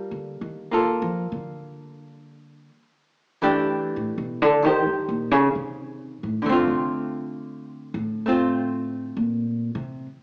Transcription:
0, 0, Header, 1, 3, 480
1, 0, Start_track
1, 0, Tempo, 904977
1, 1498, Time_signature, 4, 2, 24, 8
1, 5424, End_track
2, 0, Start_track
2, 0, Title_t, "Hollow-body jazz guitar"
2, 0, Program_c, 0, 26
2, 0, Note_on_c, 0, 55, 42
2, 0, Note_on_c, 0, 58, 37
2, 0, Note_on_c, 0, 65, 39
2, 0, Note_on_c, 0, 69, 41
2, 373, Note_off_c, 0, 58, 0
2, 379, Note_on_c, 0, 58, 29
2, 381, Note_off_c, 0, 65, 0
2, 386, Note_off_c, 0, 69, 0
2, 387, Note_on_c, 0, 65, 33
2, 393, Note_on_c, 0, 69, 37
2, 1497, Note_off_c, 0, 55, 0
2, 1499, Note_off_c, 0, 58, 0
2, 1503, Note_off_c, 0, 65, 0
2, 1506, Note_off_c, 0, 69, 0
2, 1813, Note_on_c, 0, 52, 39
2, 1818, Note_on_c, 0, 57, 38
2, 1822, Note_on_c, 0, 62, 42
2, 1822, Note_on_c, 0, 67, 45
2, 2451, Note_off_c, 0, 52, 0
2, 2453, Note_on_c, 0, 51, 32
2, 2460, Note_off_c, 0, 57, 0
2, 2462, Note_off_c, 0, 62, 0
2, 2462, Note_off_c, 0, 67, 0
2, 2474, Note_on_c, 0, 67, 36
2, 2480, Note_on_c, 0, 72, 37
2, 3403, Note_off_c, 0, 51, 0
2, 3405, Note_on_c, 0, 50, 36
2, 3425, Note_on_c, 0, 57, 41
2, 3427, Note_off_c, 0, 67, 0
2, 3430, Note_off_c, 0, 72, 0
2, 3444, Note_on_c, 0, 60, 42
2, 3460, Note_on_c, 0, 65, 45
2, 4374, Note_off_c, 0, 57, 0
2, 4381, Note_on_c, 0, 57, 31
2, 4385, Note_off_c, 0, 60, 0
2, 4391, Note_off_c, 0, 65, 0
2, 4391, Note_on_c, 0, 60, 32
2, 4397, Note_on_c, 0, 65, 29
2, 5332, Note_off_c, 0, 50, 0
2, 5340, Note_off_c, 0, 57, 0
2, 5345, Note_off_c, 0, 60, 0
2, 5348, Note_off_c, 0, 65, 0
2, 5424, End_track
3, 0, Start_track
3, 0, Title_t, "Upright bass"
3, 0, Program_c, 1, 32
3, 59, Note_on_c, 1, 50, 66
3, 213, Note_off_c, 1, 50, 0
3, 219, Note_on_c, 1, 51, 67
3, 517, Note_off_c, 1, 51, 0
3, 540, Note_on_c, 1, 53, 80
3, 694, Note_off_c, 1, 53, 0
3, 699, Note_on_c, 1, 50, 68
3, 1423, Note_off_c, 1, 50, 0
3, 2102, Note_on_c, 1, 45, 70
3, 2212, Note_off_c, 1, 45, 0
3, 2215, Note_on_c, 1, 47, 79
3, 2344, Note_off_c, 1, 47, 0
3, 2344, Note_on_c, 1, 50, 73
3, 2463, Note_off_c, 1, 50, 0
3, 2463, Note_on_c, 1, 51, 80
3, 2578, Note_off_c, 1, 51, 0
3, 2581, Note_on_c, 1, 43, 51
3, 2694, Note_off_c, 1, 43, 0
3, 2697, Note_on_c, 1, 46, 73
3, 2818, Note_off_c, 1, 46, 0
3, 2818, Note_on_c, 1, 49, 83
3, 2917, Note_off_c, 1, 49, 0
3, 2945, Note_on_c, 1, 48, 66
3, 3302, Note_off_c, 1, 48, 0
3, 3305, Note_on_c, 1, 45, 69
3, 3400, Note_off_c, 1, 45, 0
3, 3417, Note_on_c, 1, 43, 70
3, 3535, Note_off_c, 1, 43, 0
3, 3539, Note_on_c, 1, 36, 66
3, 3646, Note_off_c, 1, 36, 0
3, 4212, Note_on_c, 1, 45, 79
3, 4836, Note_off_c, 1, 45, 0
3, 4861, Note_on_c, 1, 46, 71
3, 5168, Note_off_c, 1, 46, 0
3, 5171, Note_on_c, 1, 48, 83
3, 5332, Note_off_c, 1, 48, 0
3, 5424, End_track
0, 0, End_of_file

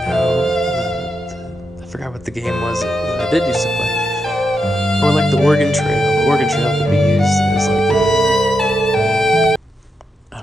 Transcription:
0, 0, Header, 1, 3, 480
1, 0, Start_track
1, 0, Key_signature, -1, "major"
1, 0, Tempo, 782269
1, 68, Time_signature, 6, 3, 24, 8
1, 1508, Tempo, 720288
1, 2948, Tempo, 774194
1, 3908, Tempo, 694444
1, 5828, Tempo, 748130
1, 6221, End_track
2, 0, Start_track
2, 0, Title_t, "Violin"
2, 0, Program_c, 0, 40
2, 0, Note_on_c, 0, 79, 52
2, 70, Note_on_c, 0, 77, 59
2, 80, Note_off_c, 0, 79, 0
2, 794, Note_off_c, 0, 77, 0
2, 1501, Note_on_c, 0, 72, 63
2, 1745, Note_on_c, 0, 75, 62
2, 1755, Note_off_c, 0, 72, 0
2, 2001, Note_on_c, 0, 77, 59
2, 2011, Note_off_c, 0, 75, 0
2, 2232, Note_on_c, 0, 81, 75
2, 2242, Note_off_c, 0, 77, 0
2, 2699, Note_on_c, 0, 79, 59
2, 2709, Note_off_c, 0, 81, 0
2, 2928, Note_off_c, 0, 79, 0
2, 2932, Note_on_c, 0, 77, 74
2, 3420, Note_off_c, 0, 77, 0
2, 3436, Note_on_c, 0, 74, 65
2, 3671, Note_on_c, 0, 79, 75
2, 3681, Note_off_c, 0, 74, 0
2, 4154, Note_on_c, 0, 77, 67
2, 4165, Note_off_c, 0, 79, 0
2, 4399, Note_off_c, 0, 77, 0
2, 4402, Note_on_c, 0, 74, 72
2, 4626, Note_off_c, 0, 74, 0
2, 4630, Note_on_c, 0, 78, 74
2, 4877, Note_on_c, 0, 79, 67
2, 4887, Note_off_c, 0, 78, 0
2, 5110, Note_on_c, 0, 83, 86
2, 5120, Note_off_c, 0, 79, 0
2, 5586, Note_on_c, 0, 81, 68
2, 5597, Note_off_c, 0, 83, 0
2, 5824, Note_on_c, 0, 79, 87
2, 5834, Note_off_c, 0, 81, 0
2, 6221, Note_off_c, 0, 79, 0
2, 6221, End_track
3, 0, Start_track
3, 0, Title_t, "Harp"
3, 0, Program_c, 1, 46
3, 0, Note_on_c, 1, 39, 46
3, 0, Note_on_c, 1, 65, 32
3, 0, Note_on_c, 1, 73, 32
3, 0, Note_on_c, 1, 75, 30
3, 34, Note_on_c, 1, 41, 37
3, 40, Note_on_c, 1, 67, 27
3, 47, Note_on_c, 1, 69, 28
3, 52, Note_on_c, 1, 72, 28
3, 56, Note_on_c, 1, 76, 27
3, 82, Note_off_c, 1, 75, 0
3, 85, Note_off_c, 1, 73, 0
3, 90, Note_off_c, 1, 39, 0
3, 1335, Note_off_c, 1, 65, 0
3, 1497, Note_off_c, 1, 41, 0
3, 1505, Note_on_c, 1, 41, 46
3, 1521, Note_off_c, 1, 76, 0
3, 1749, Note_off_c, 1, 67, 0
3, 1757, Note_on_c, 1, 67, 34
3, 1985, Note_off_c, 1, 72, 0
3, 1993, Note_on_c, 1, 72, 35
3, 2218, Note_on_c, 1, 46, 46
3, 2236, Note_off_c, 1, 69, 0
3, 2246, Note_off_c, 1, 41, 0
3, 2461, Note_on_c, 1, 65, 34
3, 2697, Note_off_c, 1, 72, 0
3, 2703, Note_on_c, 1, 72, 33
3, 2709, Note_on_c, 1, 74, 36
3, 2953, Note_on_c, 1, 43, 45
3, 2962, Note_off_c, 1, 46, 0
3, 2968, Note_off_c, 1, 72, 0
3, 3189, Note_on_c, 1, 50, 32
3, 3434, Note_off_c, 1, 67, 0
3, 3442, Note_on_c, 1, 67, 39
3, 3675, Note_on_c, 1, 69, 43
3, 3905, Note_on_c, 1, 58, 36
3, 4147, Note_off_c, 1, 50, 0
3, 4156, Note_on_c, 1, 50, 35
3, 4385, Note_off_c, 1, 43, 0
3, 4393, Note_on_c, 1, 43, 50
3, 4417, Note_off_c, 1, 58, 0
3, 4417, Note_off_c, 1, 65, 0
3, 4418, Note_off_c, 1, 50, 0
3, 4631, Note_on_c, 1, 59, 38
3, 4859, Note_off_c, 1, 69, 0
3, 4864, Note_off_c, 1, 74, 0
3, 4868, Note_on_c, 1, 69, 40
3, 4872, Note_on_c, 1, 74, 39
3, 5107, Note_on_c, 1, 36, 50
3, 5126, Note_off_c, 1, 43, 0
3, 5127, Note_off_c, 1, 59, 0
3, 5343, Note_on_c, 1, 60, 41
3, 5585, Note_off_c, 1, 69, 0
3, 5585, Note_off_c, 1, 74, 0
3, 5591, Note_on_c, 1, 69, 39
3, 5595, Note_on_c, 1, 74, 43
3, 5833, Note_on_c, 1, 45, 55
3, 5846, Note_off_c, 1, 36, 0
3, 5850, Note_off_c, 1, 74, 0
3, 6066, Note_off_c, 1, 67, 0
3, 6069, Note_on_c, 1, 52, 41
3, 6221, Note_off_c, 1, 45, 0
3, 6221, Note_off_c, 1, 52, 0
3, 6221, Note_off_c, 1, 60, 0
3, 6221, Note_off_c, 1, 69, 0
3, 6221, End_track
0, 0, End_of_file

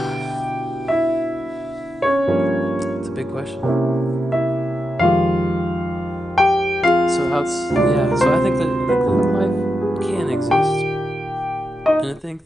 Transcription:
0, 0, Header, 1, 2, 480
1, 0, Start_track
1, 0, Tempo, 684151
1, 1601, Time_signature, 4, 2, 24, 8
1, 8553, End_track
2, 0, Start_track
2, 0, Title_t, "Upright piano"
2, 0, Program_c, 0, 0
2, 0, Note_on_c, 0, 47, 51
2, 0, Note_on_c, 0, 50, 43
2, 0, Note_on_c, 0, 59, 42
2, 0, Note_on_c, 0, 64, 50
2, 0, Note_on_c, 0, 67, 67
2, 0, Note_on_c, 0, 79, 97
2, 608, Note_off_c, 0, 79, 0
2, 617, Note_off_c, 0, 67, 0
2, 620, Note_on_c, 0, 76, 82
2, 635, Note_off_c, 0, 64, 0
2, 645, Note_on_c, 0, 64, 74
2, 1412, Note_off_c, 0, 64, 0
2, 1419, Note_on_c, 0, 73, 88
2, 1440, Note_on_c, 0, 61, 59
2, 1452, Note_off_c, 0, 76, 0
2, 1594, Note_off_c, 0, 47, 0
2, 1594, Note_off_c, 0, 61, 0
2, 1595, Note_on_c, 0, 43, 51
2, 1597, Note_on_c, 0, 53, 50
2, 1599, Note_off_c, 0, 59, 0
2, 1602, Note_on_c, 0, 58, 56
2, 1604, Note_on_c, 0, 61, 65
2, 1606, Note_off_c, 0, 50, 0
2, 2042, Note_off_c, 0, 73, 0
2, 2547, Note_on_c, 0, 48, 64
2, 2550, Note_off_c, 0, 58, 0
2, 2557, Note_off_c, 0, 43, 0
2, 2558, Note_off_c, 0, 53, 0
2, 2559, Note_off_c, 0, 61, 0
2, 2560, Note_on_c, 0, 58, 54
2, 2569, Note_on_c, 0, 61, 52
2, 2584, Note_on_c, 0, 64, 64
2, 3032, Note_on_c, 0, 76, 79
2, 3037, Note_off_c, 0, 64, 0
2, 3047, Note_on_c, 0, 64, 61
2, 3487, Note_off_c, 0, 76, 0
2, 3495, Note_off_c, 0, 64, 0
2, 3503, Note_on_c, 0, 41, 54
2, 3504, Note_on_c, 0, 77, 96
2, 3512, Note_on_c, 0, 51, 51
2, 3513, Note_off_c, 0, 48, 0
2, 3519, Note_off_c, 0, 58, 0
2, 3521, Note_on_c, 0, 65, 77
2, 3524, Note_off_c, 0, 61, 0
2, 3527, Note_on_c, 0, 56, 47
2, 3535, Note_on_c, 0, 67, 56
2, 4443, Note_off_c, 0, 77, 0
2, 4451, Note_off_c, 0, 65, 0
2, 4474, Note_on_c, 0, 79, 108
2, 4478, Note_off_c, 0, 67, 0
2, 4488, Note_on_c, 0, 67, 74
2, 4771, Note_off_c, 0, 79, 0
2, 4779, Note_off_c, 0, 67, 0
2, 4790, Note_on_c, 0, 53, 43
2, 4795, Note_on_c, 0, 77, 112
2, 4801, Note_on_c, 0, 60, 35
2, 4810, Note_on_c, 0, 65, 77
2, 4811, Note_on_c, 0, 68, 46
2, 5402, Note_on_c, 0, 38, 58
2, 5417, Note_off_c, 0, 65, 0
2, 5430, Note_off_c, 0, 41, 0
2, 5430, Note_on_c, 0, 48, 50
2, 5435, Note_off_c, 0, 51, 0
2, 5435, Note_off_c, 0, 53, 0
2, 5441, Note_off_c, 0, 60, 0
2, 5442, Note_off_c, 0, 56, 0
2, 5443, Note_on_c, 0, 74, 84
2, 5445, Note_off_c, 0, 68, 0
2, 5453, Note_on_c, 0, 62, 70
2, 5456, Note_on_c, 0, 56, 45
2, 5457, Note_off_c, 0, 77, 0
2, 5482, Note_on_c, 0, 65, 62
2, 5682, Note_off_c, 0, 62, 0
2, 5691, Note_on_c, 0, 70, 70
2, 5701, Note_off_c, 0, 74, 0
2, 5756, Note_off_c, 0, 70, 0
2, 5760, Note_on_c, 0, 72, 97
2, 5771, Note_on_c, 0, 60, 74
2, 6216, Note_off_c, 0, 60, 0
2, 6235, Note_on_c, 0, 71, 73
2, 6244, Note_on_c, 0, 59, 56
2, 6253, Note_off_c, 0, 72, 0
2, 6365, Note_on_c, 0, 43, 60
2, 6381, Note_off_c, 0, 38, 0
2, 6389, Note_on_c, 0, 53, 56
2, 6395, Note_off_c, 0, 48, 0
2, 6407, Note_off_c, 0, 56, 0
2, 6418, Note_on_c, 0, 56, 49
2, 6421, Note_off_c, 0, 65, 0
2, 6434, Note_off_c, 0, 59, 0
2, 6444, Note_on_c, 0, 59, 65
2, 6885, Note_on_c, 0, 68, 51
2, 7000, Note_on_c, 0, 67, 47
2, 7105, Note_off_c, 0, 68, 0
2, 7122, Note_on_c, 0, 65, 50
2, 7170, Note_off_c, 0, 71, 0
2, 7204, Note_off_c, 0, 67, 0
2, 7244, Note_on_c, 0, 62, 51
2, 7271, Note_off_c, 0, 65, 0
2, 7341, Note_on_c, 0, 46, 44
2, 7344, Note_off_c, 0, 43, 0
2, 7356, Note_off_c, 0, 53, 0
2, 7357, Note_on_c, 0, 58, 38
2, 7371, Note_off_c, 0, 56, 0
2, 7376, Note_on_c, 0, 79, 93
2, 7378, Note_on_c, 0, 67, 69
2, 7380, Note_on_c, 0, 51, 43
2, 7384, Note_off_c, 0, 59, 0
2, 7410, Note_off_c, 0, 62, 0
2, 8305, Note_off_c, 0, 67, 0
2, 8320, Note_on_c, 0, 75, 87
2, 8336, Note_on_c, 0, 63, 69
2, 8361, Note_off_c, 0, 79, 0
2, 8393, Note_off_c, 0, 75, 0
2, 8407, Note_off_c, 0, 63, 0
2, 8553, Note_off_c, 0, 46, 0
2, 8553, Note_off_c, 0, 51, 0
2, 8553, Note_off_c, 0, 58, 0
2, 8553, End_track
0, 0, End_of_file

